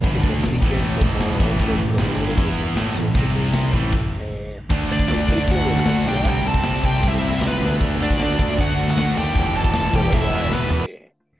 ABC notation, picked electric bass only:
X:1
M:4/4
L:1/8
Q:1/4=155
K:Dmix
V:1 name="Picked electric bass" clef=bass
G,,, D,, E,,, A,,,2 E,,,2 A,,, | A,,, A,,, G,,,2 E,,2 A,,, A,,, | C,,3 A,,, z4 | D,, D,, D,, D,, D,,2 D,, B,,, |
C,, C,, C,, C,, C,, C,, ^C,, D,, | D,, D,, D,, D,, D,,2 D,, ^D,, | E,,, E,,, E,,, E,,, E,,, E,,, E,,, E,, |]